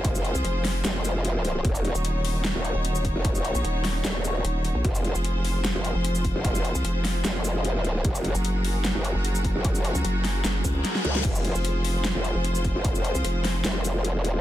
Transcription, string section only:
\new Staff \with { instrumentName = "String section" } { \time 4/4 \key f \phrygian \tempo 4 = 150 << { <f f' c''>1 | <ees ees' des''>1~ | <ees ees' des''>1 | <f f' c''>1~ |
<f f' c''>1 | <ges ges' bes'>1~ | <ges ges' bes'>1 | <f f' c''>1~ |
<f f' c''>1 | } \\ { aes'1 | ges'1~ | ges'1 | aes'1~ |
aes'1~ | aes'1~ | aes'1~ | aes'1~ |
aes'1 | } >> }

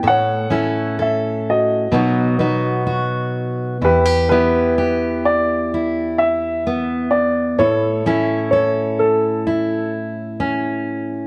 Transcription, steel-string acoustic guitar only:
\new Staff \with { instrumentName = "Steel-string acoustic guitar" } { \time 4/4 \key e \dorian \tempo 4 = 64 << { a'8 <cis' e' a'>8 a'4 <fis b dis' fis'>8 <b dis' fis'>8 fis'4 | e'16 g'16 <b e' g'>8 g'4 e'4 b4 | a'8 <cis' e' a'>8 a'4 e'4 cis'4 | } \\ { a,2 b,2 | e,1 | a,1 | } >> }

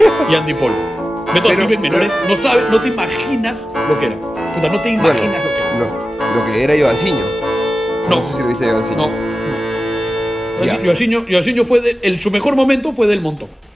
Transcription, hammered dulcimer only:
\new Staff \with { instrumentName = "Hammered dulcimer" } { \time 2/4 \key a \major \tempo 4 = 98 <e a cis'>8 r16 <e a e'>16 r8 <e a cis'>16 r16 | <e a cis'>8 r16 <e a e'>16 r8 <e a e'>16 r16 | <f a d'>8 r16 <f a d'>16 r8 <f a d'>16 r16 | <e a cis'>8 r16 <e a cis'>16 r8 <e a cis'>16 r16 |
<e a e'>8 r16 <e a cis'>16 r8 <e a cis'>16 r16 | <e a cis'>8 r16 <e a cis'>16 r8 <e a cis'>16 r16 | <e a cis'>8 r16 <e a cis'>16 r8 <e a cis'>16 r16 | <e a cis'>2~ |
<e a cis'>2 | }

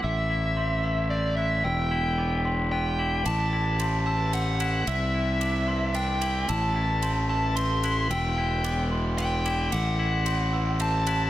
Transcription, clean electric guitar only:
\new Staff \with { instrumentName = "Clean electric guitar" } { \time 3/4 \key a \dorian \tempo 4 = 111 a,8 e'8 c'8 e8 c'8 e'8 | e,8 e'8 b8 e8 b8 e'8 | a,8 e'8 c'8 e8 c'8 e'8 | c8 e'8 d'8 e8 d'8 e'8 |
a,8 e'8 c'8 e8 c'8 e'8 | e,8 e'8 b8 e8 b8 e'8 | a,8 e'8 c'8 e8 c'8 e'8 | }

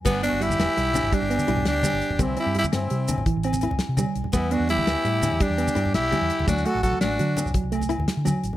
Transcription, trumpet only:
\new Staff \with { instrumentName = "Trumpet" } { \time 12/8 \key g \major \tempo 4. = 112 d'8 fis'8 g'2 g'4. g'4. | e'8 g'8 g'8 e'4. r2. | e'8 fis'8 g'2 g'4. g'4. | fis'8 a'8 a'8 fis'4. r2. | }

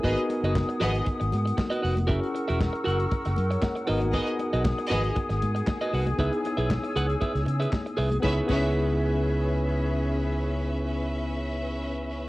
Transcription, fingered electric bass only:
\new Staff \with { instrumentName = "Fingered electric bass" } { \clef bass \time 4/4 \key cis \dorian \tempo 4 = 117 gis,,16 r8 fis,,8 r16 gis,,8 r16 gis,,16 gis,8 r8 eis,,8 | fis,,16 r8 e,,8 r16 fis,,8 r16 fis,,16 fis,8 r8 gis,,8~ | gis,,16 r8 b,,8 r16 gis,,8 r16 gis,,16 gis,8 r8 bis,,8 | cis,16 r8 b,,8 r16 cis,8 r16 cis,16 cis8 r8 bis,,8 |
cis,16 r16 cis,2.~ cis,8~ | cis,1 | }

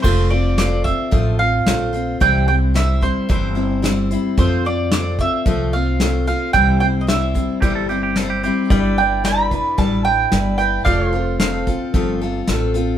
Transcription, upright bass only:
\new Staff \with { instrumentName = "Upright bass" } { \clef bass \time 4/4 \key f \major \tempo 4 = 111 f,,2 a,,4 bes,,4 | c,2 g,,2 | f,2 c,2 | c,2 g,,2 |
g,,2 a,,4 g,,4 | f,,2 g,,4 a,,4 | }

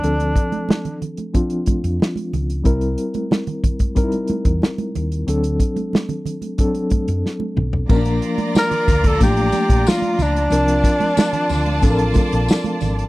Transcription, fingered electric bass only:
\new Staff \with { instrumentName = "Fingered electric bass" } { \clef bass \time 4/4 \key bes \lydian \tempo 4 = 92 d,8 r2 r16 f,16 r8 cis,8 | c,8 r2 r16 e,16 r8 ees,8 | d,8 r2 r16 fis,16 r8 b,,8 | bes,,8 r4 d,8 a,,8 r16 bes,,16 r8 cis,8 |
c,8 r4 d,8 a,,8 r16 bes,,16 r8 aes,,8 | }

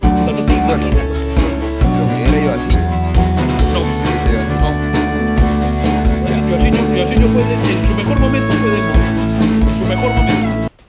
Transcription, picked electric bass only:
\new Staff \with { instrumentName = "Picked electric bass" } { \clef bass \time 4/4 \key d \lydian \tempo 4 = 135 d,8 d8 d,4 cis,8 cis,4. | b,,8 b,8 b,,4 e,8 e,8 e,8 d,8 | d,8 d,4. d,2 | d,8 d,4. d,2 |
a,,8 a,,4. a,,2 | a,,8 a,,4. a,,2 | }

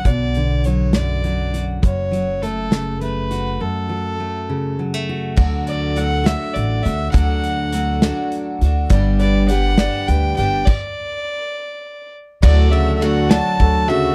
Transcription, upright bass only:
\new Staff \with { instrumentName = "Upright bass" } { \clef bass \time 6/8 \key d \major \tempo 4. = 68 b,,2. | fis,,2. | r2. | d,2 a,,8 d,8 |
d,2 r8 d,8 | g,,2 d,8 g,,8 | r2. | d,2 d,4 | }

